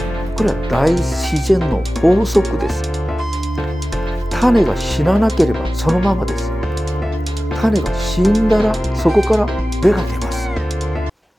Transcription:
Already playing: ambient pad D4 A4 E5
0.00 fm bass F1, grand piano F3 D4 F4 A4 C5, ambient pad F4, analog synth pad C6
0.14 snare
0.24 closed hi-hat
0.38 grand piano F3 D4 F4 A4 C5, closed hi-hat
0.42 ambient pad C5
0.48 closed hi-hat
0.63 snare
0.73 grand piano C3 E4 G4 A#4 C5, snare, closed hi-hat
0.87 snare, closed hi-hat
0.97 fm bass C2, ambient pad C4, closed hi-hat
1.11 grand piano C3 E4 G4 A#4 E5, closed hi-hat
1.22 flute G5, closed hi-hat
1.36 snare, closed hi-hat
1.46 closed hi-hat
1.61 grand piano E4 G4 A#4 C5, snare
1.71 fm bass A#1, ambient pad A#4, closed hi-hat
1.85 snare, closed hi-hat
1.95 grand piano A#2 C#4 F4 A#4 C#5, closed hi-hat
2.10 snare
2.16 ambient pad C6, closed hi-hat
2.35 grand piano A#2 C#4 F4 A#4 C#5, closed hi-hat
2.45 closed hi-hat
2.59 flute A5
2.69 fm bass D2, grand piano D3 D4 F4 A4 C5, ambient pad D4, closed hi-hat
2.84 closed hi-hat
2.93 closed hi-hat
3.08 grand piano D3 D4 F4 A4 E5
3.19 flute C6, closed hi-hat
3.26 ambient pad A4 E5
3.33 snare, closed hi-hat
3.43 closed hi-hat
3.58 grand piano D3 D4 F4 A4 C5, snare
3.67 closed hi-hat
3.82 snare, closed hi-hat
3.92 fm bass F1, grand piano F3 D4 F4 A4 C5, ambient pad F4, closed hi-hat
4.06 snare
4.15 ambient pad C5, closed hi-hat
4.31 grand piano F3 D4 F4 A4 C5, closed hi-hat
4.41 closed hi-hat
4.56 snare
4.66 grand piano C3 E4 G4 A#4 C5, snare, closed hi-hat
4.81 snare, closed hi-hat
4.91 fm bass C2, ambient pad C4, closed hi-hat
5.05 grand piano C3 E4 G4 A#4 E5, closed hi-hat
5.10 ambient pad G4
5.15 closed hi-hat
5.30 snare, closed hi-hat
5.40 closed hi-hat
5.54 grand piano E4 G4 A#4 C5, snare
5.65 fm bass A#1, ambient pad A#4, snare, closed hi-hat
5.79 closed hi-hat
5.89 grand piano A#2 C#4 F4 A#4 C#5, closed hi-hat
5.95 ambient pad C6
6.03 snare, closed hi-hat
6.28 grand piano A#2 C#4 F4 A#4 C#5, closed hi-hat
6.38 closed hi-hat
6.63 fm bass D2, grand piano D3 D4 F4 A4 C5, ambient pad D4, closed hi-hat
6.77 closed hi-hat
6.85 ambient pad A4, closed hi-hat
7.02 grand piano D3 D4 F4 A4 E5
7.12 closed hi-hat
7.19 ambient pad E5
7.26 snare, closed hi-hat
7.37 closed hi-hat
7.51 grand piano D3 D4 F4 A4 C5, snare
7.62 closed hi-hat
7.75 snare, closed hi-hat
7.86 fm bass F1, grand piano F3 D4 F4 A4 C5, ambient pad F4, analog synth pad C6, closed hi-hat
8.00 snare
8.06 ambient pad C5
8.11 closed hi-hat
8.25 grand piano F3 D4 F4 A4 C5, closed hi-hat
8.35 closed hi-hat
8.50 snare
8.59 grand piano C3 E4 G4 A#4 C5, snare, closed hi-hat
8.74 snare, closed hi-hat
8.84 fm bass C2, ambient pad C4, closed hi-hat
8.99 grand piano C3 E4 G4 A#4 E5, closed hi-hat
9.09 flute G5, closed hi-hat
9.23 snare, closed hi-hat
9.33 closed hi-hat
9.47 grand piano E4 G4 A#4 C5, snare
9.58 fm bass A#1, ambient pad A#4, closed hi-hat
9.72 snare, closed hi-hat
9.83 grand piano A#2 C#4 F4 A#4 C#5, closed hi-hat
9.97 snare
10.03 ambient pad C6, closed hi-hat
10.22 grand piano A#2 C#4 F4 A#4 C#5, closed hi-hat
10.32 flute G5, closed hi-hat
10.56 fm bass D2, grand piano D3 D4 F4 A4 C5, ambient pad D4, closed hi-hat
10.71 closed hi-hat
10.80 ambient pad A4, closed hi-hat
10.91 ambient pad E5
10.95 grand piano D3 D4 F4 A4 E5
11.06 closed hi-hat

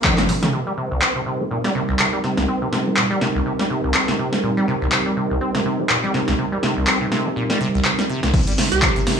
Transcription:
Already playing: analog synth pad G#3 C#4 F4 A#4
0.04 acid bass D#3, kick, clap, mid tom
0.18 acid bass C#3, snare, clap, closed hi-hat, mid tom
0.29 acid bass A#2, open hi-hat
0.42 acid bass C#3, snare, closed hi-hat, mid tom
0.53 acid bass C3, analog synth pad G3 C4 D#4 A#4
0.67 acid bass G3
0.78 acid bass C3
0.91 acid bass C2
1.02 acid bass C4, clap
1.15 acid bass C3
1.26 acid bass C3
1.40 acid bass D#4
1.51 acid bass A#2
1.64 acid bass G3, snare
1.75 acid bass C3
1.89 acid bass C2
1.99 acid bass C3, clap
2.13 acid bass G3
2.24 acid bass C3, snare
2.37 acid bass C2, snare
2.48 acid bass C4
2.62 acid bass C3
2.73 acid bass C3, snare
2.86 acid bass D#4
2.97 acid bass A#2, clap
3.11 acid bass G3
3.21 acid bass C3, snare
3.35 acid bass C2
3.46 acid bass C3
3.59 acid bass G3, snare
3.70 acid bass C3
3.84 acid bass C2
3.94 acid bass C4, clap
4.08 acid bass C3, snare
4.19 acid bass C3
4.33 acid bass D#4, snare
4.43 acid bass A#2
4.57 acid bass G3
4.68 acid bass C3
4.81 acid bass C2
4.92 acid bass C3, clap
5.06 acid bass G3
5.17 acid bass C3
5.30 acid bass C2
5.41 acid bass C4
5.55 acid bass C3, snare
5.65 acid bass C3
5.79 acid bass D#4
5.89 acid bass A#2, clap
6.04 acid bass G3
6.14 acid bass C3, snare
6.28 acid bass C2, snare
6.39 acid bass C3
6.52 acid bass G3
6.63 acid bass C3, snare
6.77 acid bass C2
6.87 acid bass C4, clap
7.01 acid bass C3
7.12 acid bass C3, snare
7.25 acid bass D#4
7.36 acid bass A#2
7.50 acid bass G3, snare
7.61 acid bass C3
7.74 acid bass C2
7.85 acid bass C3, clap
7.99 acid bass G3, snare
8.09 acid bass C3
8.23 acid bass C2, snare
8.34 acid bass C3, analog synth pad G3 C4 D#4 A#4, kick, crash
8.47 acid bass G3, closed hi-hat
8.58 acid bass C3, snare, open hi-hat
8.72 acid bass C2, synth pluck G4, closed hi-hat
8.82 acid bass C4, kick, clap
8.96 acid bass C3, closed hi-hat
9.07 acid bass C3, snare, open hi-hat

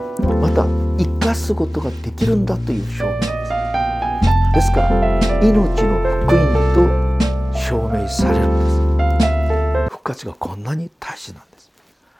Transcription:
Already playing: grand piano F#3 B3 D4 E4 F#4 G4 A4 B4 D5 E5 F#5
0.19 grand piano G3 C4, brush sweep
0.23 upright bass D#2, grand piano F4
0.29 grand piano A4
1.21 brush sweep, snare, hi-hat pedal
2.21 upright bass A#1, brush sweep, snare
3.00 grand piano D5
3.22 brush sweep, snare, hi-hat pedal
3.28 grand piano D#5
3.50 grand piano F5
3.74 grand piano G5
4.02 grand piano G#5
4.22 upright bass F1, brush sweep, snare
4.27 grand piano A5
4.54 grand piano G5
4.77 grand piano F5
4.90 grand piano G3 C4 F4 A4
5.03 grand piano E5
5.21 brush sweep, snare, hi-hat pedal
5.29 grand piano D5
5.54 grand piano F4
5.78 grand piano A4
6.05 grand piano C5
6.21 upright bass C2, brush sweep
6.29 grand piano D5
6.55 grand piano A4
6.90 grand piano C5
7.20 grand piano D5, brush sweep, snare, hi-hat pedal
7.55 grand piano E5
7.90 grand piano F5
8.19 upright bass D2, grand piano G3 C4, brush sweep
8.26 grand piano F4 A4
8.99 grand piano F5
9.20 grand piano E5, brush sweep, snare, hi-hat pedal
9.50 grand piano A4
9.75 grand piano C5

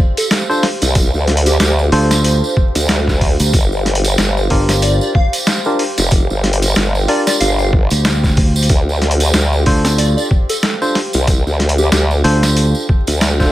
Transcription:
Already playing: ambient pad G4 C5 F5
0.17 digital synth lead A4, closed hi-hat, tambourine
0.31 digital synth lead A4, snare, closed hi-hat, tambourine
0.49 tine electric piano D4 F4 A4 C5, tambourine
0.63 snare, open hi-hat
0.82 wobble bass C2, closed hi-hat, tambourine
0.95 kick, closed hi-hat, tambourine
1.14 wobble bass D2, tambourine
1.28 snare, closed hi-hat
1.37 closed hi-hat
1.46 digital synth lead G4, closed hi-hat, tambourine
1.60 wobble bass D2, digital synth lead G4, snare, closed hi-hat, tambourine
1.79 tambourine
1.92 fingered electric bass D2, tine electric piano D4 F4 A4 C5, open hi-hat
2.11 snare, closed hi-hat, tambourine
2.24 closed hi-hat, tambourine
2.44 tambourine
2.57 kick
2.75 wobble bass D2, closed hi-hat, tambourine
2.89 snare, closed hi-hat, tambourine
3.08 kick, snare, tambourine
3.21 kick, open hi-hat
3.40 fingered electric bass D2, closed hi-hat, tambourine
3.53 wobble bass G1, kick, closed hi-hat, tambourine
3.72 tambourine
3.86 snare, closed hi-hat
3.95 closed hi-hat
4.04 closed hi-hat, tambourine
4.18 wobble bass G1, snare, closed hi-hat, tambourine
4.37 tambourine
4.50 fingered electric bass G1, tine electric piano D4 F4 G4 A#4, kick, open hi-hat
4.69 snare, closed hi-hat, tambourine
4.82 digital synth lead D5, closed hi-hat, tambourine
5.01 digital synth lead D5, tambourine
5.15 digital synth lead F5, kick
5.33 closed hi-hat, tambourine
5.47 snare, closed hi-hat, tambourine
5.65 tine electric piano D4 F4 G4 A#4, tambourine
5.79 open hi-hat
5.98 wobble bass F1, closed hi-hat, tambourine
6.11 kick, closed hi-hat, tambourine
6.30 wobble bass G1, tambourine
6.44 snare, closed hi-hat
6.53 closed hi-hat
6.62 closed hi-hat, tambourine
6.75 wobble bass G1, snare, closed hi-hat, tambourine
6.95 tambourine
7.08 tine electric piano D4 F4 G4 A#4, digital synth lead D5, open hi-hat
7.27 digital synth lead D5, snare, closed hi-hat, tambourine
7.40 wobble bass G1, digital synth lead F5, closed hi-hat, tambourine
7.59 digital synth lead F5, tambourine
7.73 kick
7.90 fingered electric bass D2, closed hi-hat, tambourine
8.05 snare, closed hi-hat, tambourine
8.23 kick, snare, tambourine
8.37 kick, open hi-hat
8.56 tambourine
8.63 closed hi-hat
8.69 wobble bass D2, kick, closed hi-hat, tambourine
8.89 tambourine
9.02 snare, closed hi-hat
9.11 closed hi-hat
9.20 closed hi-hat, tambourine
9.34 wobble bass D2, snare, closed hi-hat, tambourine
9.53 tambourine
9.66 fingered electric bass D2, tine electric piano D4 F4 A4 C5, kick, open hi-hat
9.85 snare, closed hi-hat, tambourine
9.98 digital synth lead D5, closed hi-hat, tambourine
10.17 digital synth lead D5, tambourine
10.31 kick
10.49 digital synth lead A4, closed hi-hat, tambourine
10.63 digital synth lead A4, snare, closed hi-hat, tambourine
10.82 tine electric piano D4 F4 A4 C5, tambourine
10.95 snare, open hi-hat
11.13 wobble bass C2, closed hi-hat, tambourine
11.27 kick, closed hi-hat, tambourine
11.46 wobble bass D2, tambourine
11.60 snare, closed hi-hat
11.69 closed hi-hat
11.78 digital synth lead G4, tambourine
11.92 wobble bass D2, digital synth lead G4, snare, closed hi-hat, tambourine
12.11 tambourine
12.24 fingered electric bass D2, tine electric piano D4 F4 A4 C5, open hi-hat
12.43 snare, closed hi-hat, tambourine
12.57 closed hi-hat, tambourine
12.75 tambourine
12.89 kick
13.07 wobble bass D2, closed hi-hat, tambourine
13.21 snare, closed hi-hat, tambourine
13.40 tine electric piano D4 F4 A4 C5, kick, snare, tambourine

